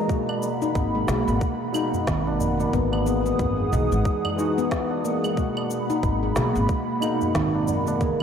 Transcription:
Already playing: E3 A#3 D#4 F#4 A#4
0.07 B2 G#3 A#3 F#4 F#5 B5, kick, cabasa
0.29 tabla na, claves
0.43 tabla tin, cabasa
0.62 D#4, tabla tin, cabasa
0.75 G#1, kick, cabasa
0.95 G#3
1.07 B1 B2 G#3 A#3 G#4, snare, cabasa
1.28 G#1, cabasa
1.41 kick, cabasa
1.72 B2 G#3 A#3 D#4, tabla tin, cabasa, claves
1.94 tabla ge, cabasa
2.07 G#1 D#3, kick, snare, cabasa
2.27 tabla na
2.40 tabla tin, tabla ge, cabasa
2.60 A#3, tabla na, cabasa
2.72 G#1 E3 G#3 B3 D#4 F#4 G#4 D#6, kick, cabasa
2.92 A#3, tabla na, claves
3.06 B3, tabla tin, cabasa
3.26 B3, tabla tin, cabasa
3.39 G#1, kick, tabla ge, cabasa
3.59 tabla ge
3.71 B1 E3 G#3 D#4 G#4, cabasa
3.92 G#1 G#3, cabasa
4.05 kick, tabla na, cabasa
4.25 tabla tin, tabla ge, claves
4.36 E3 G#3 D#4 F#4, tabla na, cabasa
4.58 B3, cabasa
4.71 kick, snare, cabasa
4.91 tabla na
5.04 A#3, tabla na, tabla tin, cabasa
5.24 G#3, cabasa, claves
5.35 B2 G#3 A#3 B5, kick, cabasa
5.39 F#4
5.57 tabla na, claves
5.71 tabla tin, cabasa
5.90 D#4, tabla tin, cabasa
6.03 G#1, kick, cabasa
6.23 G#3
6.35 B1 B2 G#3 A#3 G#4, snare, cabasa
6.55 G#1, cabasa
6.69 kick, cabasa
7.00 B2 G#3 A#3 D#4, tabla tin, cabasa, claves
7.04 D#4
7.21 tabla ge, cabasa
7.35 G#1 D#3, kick, snare, cabasa
7.55 tabla na
7.68 tabla tin, tabla ge, cabasa
7.87 A#3, tabla na, cabasa
7.98 F#1 E3 A#3 D#4 G#4 D#5 A#5, kick, cabasa

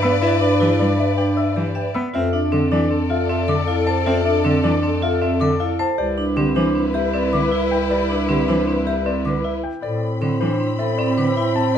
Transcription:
Already playing: G2 B4 D5
0.02 B3 B4 B5 E6
0.22 E4 B4 E5
0.41 D4 B4
0.60 E3 E4 G4 B4
0.79 G3 D4 B4 D5
0.98 B4 E5
1.17 D4 B4 G5
1.37 B4 D5 E5 E6
1.56 E3 G4 B4
1.75 B4 E5 G5
1.94 B3 B4 B5 E6
2.13 F2 C4 F4 A4 D5 E5
2.33 D4 E5
2.52 D3 C4 A4
2.71 E3 D4 D5
2.91 C4
3.10 F4 E5 F5
3.29 C4 E5
3.48 D3 A4 D6
3.67 E4 F5
3.87 C5 A5
4.06 C4 F4 E5
4.25 D4 E5
4.44 D3 C4 A4
4.63 E3 D4 D5
4.83 C4
5.02 F4 E5 F5
5.22 C4 E5
5.40 D3 A4 D6
5.60 E4 F5
5.79 C5 A5
5.98 C2 E4 G4 B4 D5
6.18 D4
6.36 D3 C4 G4
6.56 E3 D4 C5
6.75 C4
6.94 G4 E5
7.13 C4 D5
7.33 D3 B4 D6
7.52 E4 E5
7.71 G5
7.90 G4 D5
8.10 D4
8.29 D3 C4 G4
8.48 E3 D4 C5
8.68 C4
8.87 G4 E5
9.06 C4 D5
9.25 D3 B4 D6
9.44 E4 E5
9.64 G5
9.82 A2 C4 A4 C5 D5 B5
10.21 D3 C4 A4
10.40 E3 D4 C5
10.60 C4
10.79 A4 E5
10.98 C4 D5
11.18 D3 B4 D6
11.36 E4 E5
11.55 A5

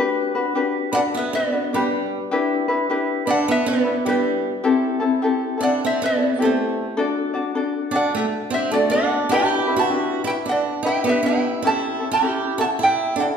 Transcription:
Already playing: G4
0.00 D4 F#4 B4
0.35 D4 F#4 B4
0.55 D4 F#4 G4 B4
0.92 D4 F#4 B4 D5 F#5
1.15 B3 E5
1.19 B4
1.33 B3 B4 D5
1.52 D4 F#4 B4
1.73 G3 D4 G4 B4
2.31 D4 E4 G4 B4
2.68 D4 E4 B4
2.90 D4 E4 G4 B4
3.26 D4 E4 B4 D5
3.31 F#5
3.48 B3 B4 E5
3.66 B3 B4 D5
3.83 D4 E4 B4
4.05 G3 D4 E4 G4 B4
4.09 G4
4.64 C4 E4 G4 A4
5.00 C4 E4 A4
5.22 C4 E4 G4 A4
5.58 C4 D4 E4 A4
5.63 D5 F#5
5.85 C4 C5 E5
6.02 B3 B4 D5
6.17 C4 E4 A4
6.39 A3 C4 E4 G4 A4
6.43 A4 C5
6.97 D4 F#4 A4 D5
7.34 D4 F#4 D5
7.55 D4 F#4 A4 D5
7.91 D4 F#4 D5
7.96 D5 F#5
8.15 A3 A4 E5
8.50 C4 D4 F#4 D5 E5
8.55 C5
8.71 A3 D4 F#4 A4 D5
8.90 D4 D5 F#5
9.29 D4 E4 G4 B4 B5
9.34 G5
9.67 D4 E4 B4
9.77 F#4 A5
9.81 F#5
9.89 D4 E4 G4 B4
10.24 E4 B4 G5
10.28 D4 E5
10.46 D4 F#5
10.51 D5
10.83 D4 E4 B4 G5
10.88 E5
11.04 B3 D4 E4 G4 B4
11.09 B4 E5
11.23 E4 G5
11.28 E5
11.62 C#4 E4 G4 A4
11.67 E5 A5
12.00 C#4 E4 A4
12.11 G4 G5 A#5
12.21 C#4 E4 G4 A4
12.30 B5
12.58 C#4 E4 F#4 A4 A5
12.62 F#5
12.79 E4
12.83 E5 G5
13.16 C#4 D4 E4 A4
13.20 D5 F#5

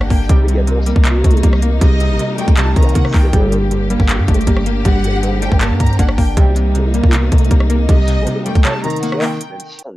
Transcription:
Already playing: G2 D3 G3 A#3 D4 G4
0.01 cross-stick
0.10 G1 A#3 G5, kick, open hi-hat
0.29 C2 D#2 C3 G3 D#4, kick, closed hi-hat
0.48 C3, closed hi-hat
0.67 C3, closed hi-hat
0.86 G3 A#3, closed hi-hat
0.96 C2, kick
1.05 C3, clap, closed hi-hat
1.24 C2 C3 A3, kick, closed hi-hat
1.31 closed hi-hat
1.37 closed hi-hat
1.43 C2 G3 A#3, kick, closed hi-hat
1.53 cross-stick
1.62 A#3, closed hi-hat
1.81 C2 C3 G3 D#5, kick, closed hi-hat
2.00 C3, closed hi-hat
2.10 A#1
2.19 C3, closed hi-hat
2.38 G3 A3 G5, closed hi-hat
2.48 C2, kick, closed hi-hat
2.57 C3 G3 A5, clap, closed hi-hat
2.76 C2 C3 D#3 A#5, kick, closed hi-hat
2.83 closed hi-hat
2.89 closed hi-hat
2.95 C3 A#3 F#5, kick, closed hi-hat
3.05 cross-stick
3.14 C2 A#3 G5, kick, clap, open hi-hat
3.33 G1 D2 G2 A#2 D3 G3 G4, kick, closed hi-hat
3.52 G2, closed hi-hat
3.71 G2, closed hi-hat
3.90 G3 A#3, closed hi-hat
4.00 G1, kick
4.09 G2, clap, closed hi-hat
4.19 G2
4.28 G1 G2 A3, kick, closed hi-hat
4.34 closed hi-hat
4.41 closed hi-hat
4.47 G1 G3 A#3, kick, closed hi-hat
4.57 cross-stick
4.66 A#3, closed hi-hat
4.85 G1 G2 G3 F#5, kick, closed hi-hat
5.04 G2, closed hi-hat
5.23 G2, closed hi-hat
5.42 G3 A3 G5, closed hi-hat
5.52 G1, kick
5.61 G2 A#3 A5, clap, closed hi-hat
5.71 G2
5.80 G2 A#5, kick, closed hi-hat
5.86 C4, closed hi-hat
5.93 closed hi-hat
5.99 G1 A#3 D4 F#5, kick, closed hi-hat
6.09 cross-stick
6.18 G1 A#3 G5, kick, open hi-hat
6.37 C2 D#2 C3 G3 A#3 D#4, kick, closed hi-hat
6.56 C3, closed hi-hat
6.75 C3, closed hi-hat
6.94 G3 A#3, closed hi-hat
7.03 C2, kick
7.13 C3, clap, closed hi-hat
7.32 C2 C3 A3, kick, closed hi-hat
7.38 closed hi-hat
7.45 closed hi-hat
7.51 C2 G3 A#3, kick, closed hi-hat
7.60 cross-stick
7.70 A#3, closed hi-hat
7.89 C2 C3 G3 D#5, kick, closed hi-hat
8.08 C3, closed hi-hat
8.17 A#1
8.27 C3, closed hi-hat
8.46 G3 A3 G5, closed hi-hat
8.55 C2, kick, closed hi-hat
8.65 C3 G3 A5, clap, closed hi-hat
8.84 C3 D#3 A#5, closed hi-hat
8.90 closed hi-hat
8.96 closed hi-hat
9.03 A#3 F#5, closed hi-hat
9.12 cross-stick
9.22 A#3 G5, clap, open hi-hat
9.41 closed hi-hat
9.60 closed hi-hat
9.79 closed hi-hat

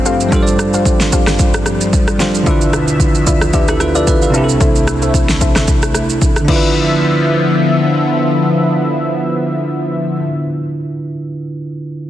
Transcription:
Already playing: G2 F3 G3 A3 C4 D4 F4 A4 C5
0.05 G4 A4 C5 F5, shaker
0.20 shaker
0.29 G3 D4 F4 G4 A4 C5 F5, kick, shaker
0.34 A4 C5
0.43 D5
0.47 shaker
0.59 cross-stick, shaker
0.73 G4 A4 C5 F5, shaker
0.85 kick, shaker
1.00 snare, shaker
1.12 G4 A4 C5 F5, kick, shaker
1.27 cross-stick, snare, shaker
1.39 kick, shaker
1.54 cross-stick, shaker
1.66 cross-stick, shaker
1.81 shaker
1.93 kick, shaker
2.08 cross-stick, shaker
2.18 G3 D4 F4 G4 A4 C5 F5, snare, shaker
2.35 shaker
2.43 D2 B2 D3 D4 E4 F4 B4 D5 E5, kick, shaker
2.49 F4 B4
2.61 shaker
2.73 cross-stick, shaker
2.88 shaker
3.00 kick, shaker
3.15 shaker
3.27 F4 B4 D5 E5, kick, shaker
3.41 cross-stick, shaker
3.53 D4 F4 G4 B4 D5 E5, kick, shaker
3.68 E4 A4, cross-stick, shaker
3.80 F4 B4, cross-stick, shaker
3.95 F4 A4 B4 D5 E5, shaker
4.07 B4 E5, kick, shaker
4.22 B4 F5, shaker
4.30 C2 C3 A3 C4 D4 E4 A4 C5 E5, shaker
4.36 E4 G4
4.44 A4
4.49 shaker
4.60 A4 C5 E5, kick, shaker
4.76 shaker
4.88 cross-stick, shaker
5.02 A4 C5 E5, shaker
5.14 kick, shaker
5.29 snare, shaker
5.41 A4 C5 E5, kick, shaker
5.56 cross-stick, snare, shaker
5.68 kick, shaker
5.82 cross-stick, shaker
5.95 cross-stick, shaker
6.10 shaker
6.22 kick, shaker
6.36 cross-stick, shaker
6.41 D3 D4
6.48 D3 F3 B3 E4 F4 B4 D5 E5, kick, crash
6.52 F4 B4

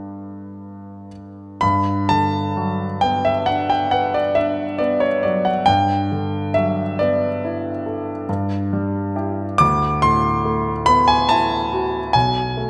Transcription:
Already playing: G2 A3 B3 D4 G4 B4 E5 G5 B5
1.61 G2 B5
2.09 D3 A5
2.57 F#3
3.01 B3 G5
3.25 E5
3.46 D4 F#5
3.70 G5
3.91 B4 F#5
4.14 D5
4.35 D4 E5
4.78 B3 D5
5.00 C#5
5.23 F#3 D5
5.45 F#5
5.66 G2 G5
6.12 D3
6.54 F#3 E5
6.99 B3 D5
7.45 E4
7.86 A4
8.29 G2
8.73 G3
9.16 E4 G4
9.58 D2 D6
10.02 A2 C6
10.45 A3
10.86 B3 B5
11.08 G#5
11.29 E4 A5
11.73 F#4
12.13 B1 G#5
12.57 A3

